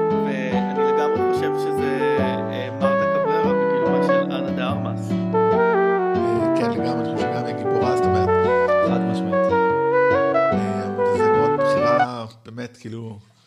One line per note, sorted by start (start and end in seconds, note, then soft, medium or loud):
0.00 0.50 E3 medium
0.00 0.30 A4 medium
0.10 0.49 G#3 medium
0.10 0.49 C#4 medium
0.10 0.49 E4 medium
0.51 1.33 G3 medium
0.51 1.11 B3 medium
0.51 1.11 F#4 medium
0.51 1.11 A4 medium
0.51 2.15 B4 soft
0.51 2.16 F#5 medium
0.51 2.17 A5 medium
0.76 1.13 A4 medium
1.15 1.74 B3 medium
1.15 1.40 F#4 medium
1.15 1.74 A4 medium
1.35 2.17 D3 medium
1.35 1.99 G4 medium
1.77 2.04 B3 medium
1.77 2.04 F#4 medium
1.77 2.04 A4 medium
2.00 2.18 A4 medium
2.16 2.99 A2 medium
2.16 2.59 G3 medium
2.16 2.60 C#4 medium
2.16 2.60 E4 medium
2.16 3.81 G4 soft
2.16 3.81 C#5 soft
2.16 3.83 E5 soft
2.22 3.84 A5 medium
2.80 3.40 G3 medium
2.80 3.40 C#4 medium
2.80 3.40 E4 medium
2.80 3.26 C#5 medium
3.01 3.83 E3 medium
3.25 3.49 A4 medium
3.43 3.82 G3 medium
3.43 3.82 C#4 medium
3.43 3.82 E4 medium
3.47 4.08 B4 medium
3.82 4.67 D3 medium
3.82 5.47 E4 soft
3.82 5.48 C#5 soft
3.86 4.45 F#3 medium
3.86 4.45 C#4 medium
3.86 5.49 D4 soft
3.86 4.45 E4 medium
3.86 5.50 F#5 soft
4.09 4.20 C#5 loud
4.48 5.07 F#3 medium
4.48 5.07 C#4 medium
4.48 5.07 E4 medium
4.69 5.50 A2 medium
5.10 5.48 F#3 medium
5.10 5.48 C#4 medium
5.10 5.48 E4 medium
5.34 5.58 A4 medium
5.51 6.33 F#3 medium
5.51 5.93 A#3 medium
5.51 5.93 E4 medium
5.51 5.93 G4 medium
5.51 6.74 A#4 soft
5.51 6.75 E5 soft
5.55 5.76 A#4 loud
5.55 6.76 G5 soft
5.74 6.00 G4 loud
5.99 6.19 F#4 medium
6.14 6.73 A#3 medium
6.14 6.74 E4 medium
6.14 6.41 F4 medium
6.14 6.74 G4 medium
6.35 6.75 C#3 medium
6.39 6.58 E4 medium
6.61 6.72 A#3 medium
6.75 7.15 E3 medium
6.75 7.15 A#3 medium
6.75 7.15 D4 medium
6.75 7.18 E4 medium
6.75 7.18 A#4 soft
6.75 7.19 D5 soft
6.75 7.19 F#5 medium
7.15 8.00 B2 medium
7.15 8.80 D4 medium
7.15 8.81 A4 soft
7.15 8.82 B4 soft
7.19 7.78 A3 medium
7.19 7.78 D4 medium
7.19 7.78 F#4 medium
7.19 8.83 F#5 medium
7.64 7.85 G4 medium
7.81 8.40 A3 medium
7.81 8.40 D4 medium
7.81 8.40 F#4 medium
7.81 8.24 F#4 medium
8.02 8.83 F#2 medium
8.27 8.50 A4 medium
8.44 8.82 A3 medium
8.44 8.82 D4 medium
8.44 8.82 F#4 medium
8.48 8.67 B4 medium
8.68 8.85 D5 medium
8.82 9.67 F#3 medium
8.82 9.27 C#4 medium
8.82 10.06 E4 soft
8.82 10.07 A#4 soft
8.86 9.27 E4 medium
8.86 9.27 A#4 medium
8.86 10.08 C#5 soft
8.86 10.09 F#5 medium
9.31 9.48 C#5 medium
9.48 10.07 C#4 medium
9.48 10.07 E4 medium
9.48 10.08 A#4 medium
9.48 9.94 A#4 medium
9.69 10.50 C#3 medium
9.92 10.16 B4 loud
10.09 10.37 C#4 medium
10.09 10.51 E4 soft
10.09 10.37 E4 medium
10.09 10.51 A#4 soft
10.09 10.37 A#4 medium
10.09 10.52 C#5 soft
10.09 10.47 F#5 soft
10.15 10.33 C#5 medium
10.34 10.52 E5 loud
10.49 11.33 G3 medium
10.49 11.11 B3 medium
10.49 11.11 F#4 medium
10.49 12.06 A4 soft
10.49 12.06 F#5 soft
10.53 12.06 G4 soft
10.53 11.11 A4 medium
10.53 12.06 B4 soft
10.98 11.15 B4 medium
11.14 11.73 B3 medium
11.14 11.73 F#4 medium
11.14 11.74 A4 medium
11.18 11.55 A4 medium
11.34 12.06 D3 medium
11.58 11.81 C#5 medium
11.76 12.03 B3 medium
11.76 12.03 F#4 medium
11.76 12.03 A4 medium
11.80 11.99 D5 medium
12.00 12.06 F#5 loud